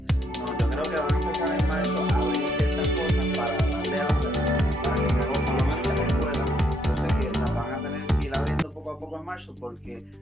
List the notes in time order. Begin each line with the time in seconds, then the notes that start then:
0.09 F#3 D4 A4 D5, kick, closed hi-hat
0.22 closed hi-hat
0.34 closed hi-hat
0.47 closed hi-hat
0.59 kick, closed hi-hat
0.72 closed hi-hat
0.84 closed hi-hat
0.97 closed hi-hat
1.09 kick, closed hi-hat
1.22 closed hi-hat
1.34 closed hi-hat
1.47 closed hi-hat
1.59 kick, closed hi-hat
1.72 closed hi-hat
1.84 closed hi-hat
1.97 closed hi-hat
2.09 kick, closed hi-hat
2.22 closed hi-hat
2.34 closed hi-hat
2.47 closed hi-hat
2.59 kick, closed hi-hat
2.72 closed hi-hat
2.84 kick, closed hi-hat
2.97 closed hi-hat
3.09 kick, closed hi-hat
3.22 closed hi-hat
3.34 closed hi-hat
3.47 closed hi-hat
3.59 kick, closed hi-hat
3.72 closed hi-hat
3.84 closed hi-hat
3.97 closed hi-hat
4.09 D2 G3 B3, kick, closed hi-hat
4.22 closed hi-hat
4.34 D2, closed hi-hat
4.47 D2, closed hi-hat
4.59 D2, kick, closed hi-hat
4.72 closed hi-hat
4.84 D2, closed hi-hat
4.97 D2, closed hi-hat
5.09 D2, kick, closed hi-hat
5.22 closed hi-hat
5.34 D2, closed hi-hat
5.47 D2, closed hi-hat
5.59 A1, kick, closed hi-hat
5.72 closed hi-hat
5.84 D2, closed hi-hat
5.97 A1, closed hi-hat
6.09 D2, kick, closed hi-hat
6.22 closed hi-hat
6.34 D2, closed hi-hat
6.47 D2, closed hi-hat
6.59 D2, kick, closed hi-hat
6.72 closed hi-hat
6.84 D2, kick, closed hi-hat
6.97 D2, closed hi-hat
7.09 D2, kick, closed hi-hat
7.22 closed hi-hat
7.34 D2, closed hi-hat
7.47 A1, closed hi-hat
8.09 D2, kick, closed hi-hat
8.22 closed hi-hat
8.34 D2, closed hi-hat
8.47 D2, closed hi-hat
8.59 snare, closed hi-hat